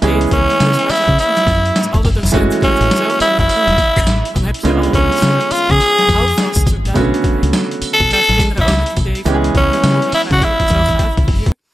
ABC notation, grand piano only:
X:1
M:4/4
L:1/8
Q:"Swing 16ths" 1/4=104
K:C#phr
V:1 name="Grand piano"
[E,G,B,CG]8 | [E,G,A,CF]8 | [D,G,B,C^E]8 | [C,D,A,B,CF]8 |
[E,G,B,C=G^G]8 |]